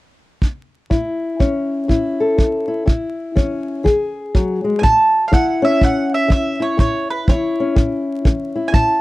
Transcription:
0.42 kick
0.90 steel-string acoustic guitar A2 E4, kick
1.39 steel-string acoustic guitar E3 C#4, kick
1.88 steel-string acoustic guitar A2 E4, kick
2.20 steel-string acoustic guitar A4
2.38 steel-string acoustic guitar E3, kick
2.68 steel-string acoustic guitar E4
2.86 steel-string acoustic guitar A2 E4, kick
3.36 steel-string acoustic guitar E3 C#4, kick
3.84 steel-string acoustic guitar E3 G#4, kick
4.35 steel-string acoustic guitar F#3, kick
4.64 steel-string acoustic guitar G#3
4.79 steel-string acoustic guitar A2, mandolin G#5
4.83 mandolin A5, kick
5.28 steel-string acoustic guitar E3, mandolin F5
5.33 steel-string acoustic guitar E4, mandolin F#5, kick
5.62 steel-string acoustic guitar C#4, mandolin E5
5.81 steel-string acoustic guitar A2, mandolin F#5, kick
6.14 mandolin E5
6.28 steel-string acoustic guitar E3, mandolin E5, kick
6.60 steel-string acoustic guitar E4, mandolin C#5
6.77 steel-string acoustic guitar A2, mandolin C#5, kick
7.10 mandolin B4
7.28 steel-string acoustic guitar E3 E4, mandolin C#5, kick
7.60 steel-string acoustic guitar C#4
7.76 steel-string acoustic guitar A2, kick
8.25 steel-string acoustic guitar E3, kick
8.56 steel-string acoustic guitar E4
8.68 mandolin G#5
8.72 steel-string acoustic guitar A2, mandolin A5, kick

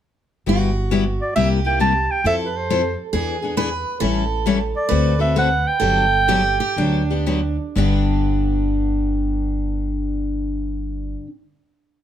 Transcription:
0.46 upright bass G1, steel-string acoustic guitar G3 B3 E4 F#4 G4
0.91 steel-string acoustic guitar G3 B3 E4 G4
1.22 clarinet D5
1.36 upright bass C2, steel-string acoustic guitar C3 G3 A#3 E4 G4, clarinet E5
1.65 steel-string acoustic guitar A#3 E4 G4, clarinet G5
1.80 steel-string acoustic guitar C3 G3 A#3 E4 G4, clarinet A5
2.11 clarinet G5
2.24 upright bass F2, steel-string acoustic guitar F3 C4 E4 A4, clarinet E5
2.46 clarinet B4
2.57 clarinet C5
2.70 steel-string acoustic guitar F3 C4 E4 A4
3.13 upright bass E2, steel-string acoustic guitar E3 B3 D4 G#4
3.42 steel-string acoustic guitar B3 D4 G#4
3.57 steel-string acoustic guitar E3 B3 D4 G#4 B4
4.01 upright bass A1, steel-string acoustic guitar E3 G3 C#4 E4 A4
4.46 steel-string acoustic guitar E3 G3 C#4 E4 A4
4.76 clarinet D5
4.89 upright bass D2, steel-string acoustic guitar D3 A3 C4 F#4 A4 B4
5.19 steel-string acoustic guitar C4 F#4 A4, clarinet E5
5.36 steel-string acoustic guitar D3 A3 C4 F#4 A4, clarinet F#5
5.67 clarinet G5
5.80 upright bass G1, steel-string acoustic guitar D3 F#3 B3 D4 G4 A4
6.28 steel-string acoustic guitar D3 F#3 B3 D4 G4
6.60 steel-string acoustic guitar G4
6.77 upright bass D2, steel-string acoustic guitar D3 F#3 B3 D4 G4
7.10 steel-string acoustic guitar B3 D4 G4
7.26 steel-string acoustic guitar D3 F#3 B3 D4 G4
7.75 upright bass G1, steel-string acoustic guitar G2 D3 B3 D4 G4

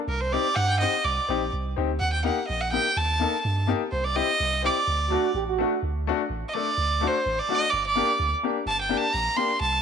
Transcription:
0.08 sub bass C2, violin A#4
0.20 violin C5
0.32 upright piano C4 D#4 G4, violin D5
0.54 sub bass G2, violin F#5 G5
0.67 violin G5
0.80 upright piano C4 D#4 G4, violin D#5
1.04 sub bass C2, violin D5
1.28 sub bass A#1, upright piano C4 D#4 G4
1.53 sub bass C2
1.76 sub bass D2, upright piano C4 D#4 G4
1.99 sub bass D#2, violin F#5
2.13 violin G5
2.24 upright piano A#3 D#4 G4, violin F#5
2.48 sub bass A#1, violin D#5
2.61 violin F#5
2.72 upright piano A#3 D#4 G4, violin G5
2.97 sub bass D#2, violin A5
3.20 upright piano A#3 D#4 A4
3.45 sub bass G2
3.67 upright piano A#3 D#4 G4
3.91 sub bass C2, violin C5
4.04 violin D5
4.15 upright piano C4 E4 G4, violin D#5
4.40 sub bass C2
4.62 upright piano C4 E4 G4, violin D5
4.87 sub bass D2
5.10 upright piano A3 D4 F#4, trombone F#4
5.34 sub bass A1, trombone G4
5.47 trombone F#4
5.58 upright piano A3 D4 F#4
5.83 sub bass D2
6.07 upright piano A3 D4 F#4
6.30 sub bass A1
6.49 violin D#5
6.54 upright piano A3 D4 A4, violin D5
6.78 sub bass D2
7.01 upright piano A3 D4 F#4
7.07 violin C5
7.26 sub bass A1
7.39 violin D5
7.49 upright piano A3 D4 F#4
7.55 violin D#5
7.70 sub bass G1, violin D5
7.87 violin D5
7.95 upright piano A#3 D4 G4
8.19 sub bass D2
8.43 upright piano A#3 D4 G4
8.66 sub bass G1, violin A5
8.81 violin G5
8.89 upright piano A#3 D4 G4
8.97 violin A5
9.13 sub bass A#1, violin A#5
9.36 upright piano A#3 D4 G4, violin C6
9.60 sub bass C2, violin A5

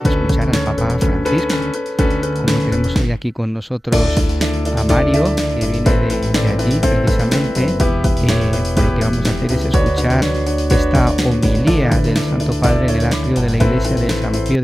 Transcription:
Already playing: grand piano D5
0.05 analog synth bass D2, grand piano D3 C#4 A4 B4, kick, closed hi-hat
0.29 grand piano C#4 A4 B4, kick, closed hi-hat
0.41 analog synth bass D2, closed hi-hat
0.53 grand piano C#4 A4 C#5, snare, closed hi-hat
0.66 closed hi-hat
0.77 analog synth bass E1, grand piano C#4 A4 B4, closed hi-hat
0.90 closed hi-hat
1.01 analog synth bass D2, grand piano C#4 A4 B4, kick, closed hi-hat
1.25 grand piano C#4 A4 B4, closed hi-hat
1.38 closed hi-hat
1.50 grand piano C#4 A4 B4, snare, closed hi-hat
1.62 closed hi-hat
1.74 grand piano C#4 A4 B4, closed hi-hat
1.86 closed hi-hat
1.98 analog synth bass D2, grand piano D3 C#4 A4 B4, kick, closed hi-hat
2.10 closed hi-hat
2.22 grand piano C#4 A4 B4, closed hi-hat
2.36 closed hi-hat
2.47 grand piano C#4 A4 B4, snare, closed hi-hat
2.60 snare, closed hi-hat
2.71 analog synth bass E1, grand piano C#4 A4 B4, closed hi-hat
2.84 closed hi-hat
2.96 kick, snare
3.92 analog synth bass D2, grand piano D3 D4 E4 A4 D5, kick, open hi-hat, crash
4.17 grand piano D4 E4 A4 D5, kick, open hi-hat
4.28 analog synth bass D2, open hi-hat
4.41 grand piano D4 E4 A4 D5, snare, open hi-hat
4.54 open hi-hat
4.65 grand piano D4 E4 A4 D5, open hi-hat
4.77 open hi-hat
4.89 grand piano D4 E4 A4 D5, kick, open hi-hat
5.14 grand piano D4 E4 A4 E5, open hi-hat
5.25 open hi-hat
5.37 grand piano D4 E4 D5, snare, open hi-hat
5.49 open hi-hat
5.61 analog synth bass G1, grand piano D4 E4 A4 D5, open hi-hat
5.74 open hi-hat
5.86 analog synth bass A1, grand piano A2 C4 E4 A4 B4, kick, open hi-hat
6.10 grand piano C4 E4 A4 B4, open hi-hat
6.22 analog synth bass A1, open hi-hat
6.34 grand piano C4 E4 A4 D5, snare, open hi-hat
6.47 open hi-hat
6.59 grand piano C4 E4 A4 B4, open hi-hat
6.71 open hi-hat
6.83 grand piano C4 E4 A4 C5, kick, open hi-hat
7.07 grand piano C4 E4 A4 B4, kick, open hi-hat
7.19 open hi-hat
7.31 grand piano C4 E4 A4 B4, snare, open hi-hat
7.44 open hi-hat
7.55 analog synth bass F#1, grand piano C4 E4 A4 B4, open hi-hat
7.68 open hi-hat
7.80 analog synth bass E1, grand piano E3 B3 E4 G4 B4, kick, open hi-hat
8.04 grand piano B3 E4 G4 B4, kick, open hi-hat
8.16 analog synth bass E1, open hi-hat
8.29 grand piano B3 E4 G4 C#5, snare, open hi-hat
8.41 open hi-hat
8.53 grand piano B3 E4 G4 B4, open hi-hat
8.65 open hi-hat
8.77 grand piano B3 E4 G4 B4, kick, open hi-hat
9.01 grand piano B3 E4 G4 B4, open hi-hat
9.13 open hi-hat
9.25 grand piano B3 E4 G4 B4, snare, open hi-hat
9.38 open hi-hat
9.49 analog synth bass C#2, grand piano B3 E4 G4 B4, open hi-hat
9.61 open hi-hat
9.74 analog synth bass D2, grand piano D3 D4 F#4 B4 C#5, kick, open hi-hat
9.86 open hi-hat
9.97 grand piano D4 F#4 B4 C#5, open hi-hat
10.10 analog synth bass D2, open hi-hat
10.22 grand piano D4 F#4 B4 C#5, snare, open hi-hat
10.34 snare, open hi-hat
10.46 grand piano D4 F#4 B4 C#5, open hi-hat
10.58 open hi-hat
10.70 grand piano D4 F#4 B4 C#5, kick, open hi-hat
10.94 grand piano D4 F#4 B4 D5, kick, open hi-hat
11.07 open hi-hat
11.18 grand piano D4 F#4 B4 C#5, snare, open hi-hat
11.31 open hi-hat
11.43 analog synth bass C#2, grand piano D4 F#4 B4 C#5, kick, open hi-hat
11.55 open hi-hat
11.67 analog synth bass D2, grand piano D3 D4 E4 A4 D5, kick, open hi-hat
11.91 grand piano D4 E4 A4 B4, kick, open hi-hat
12.03 analog synth bass D2, open hi-hat
12.15 grand piano D4 E4 A4 D5, snare, open hi-hat
12.28 open hi-hat
12.40 grand piano D4 E4 A4 D5, open hi-hat
12.52 open hi-hat
12.64 grand piano D4 E4 A4 D5, kick, open hi-hat
12.88 grand piano D4 E4 A4 C#5, open hi-hat
13.00 open hi-hat
13.11 grand piano B5 D6, snare, open hi-hat
13.24 open hi-hat
13.36 analog synth bass G1, grand piano F#5 A5, open hi-hat
13.48 open hi-hat
13.60 analog synth bass A1, grand piano A2 C4 E4 A4 B4, kick, open hi-hat
13.84 grand piano C4 E4 A4 B4, open hi-hat
13.97 analog synth bass A1, open hi-hat
14.09 grand piano C4 E4 A4 B4, snare, open hi-hat
14.22 open hi-hat
14.33 grand piano C4 E4 A4 C5, open hi-hat
14.46 open hi-hat

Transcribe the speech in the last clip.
escuchar al Papa Francisco. Como tenemos hoy aquí con nosotros a Mario, que viene de, allí precisamente, eh, pues lo que vamos a hacer es escuchar esta homilía del Santo Padre en el atrio de la iglesia de San Pío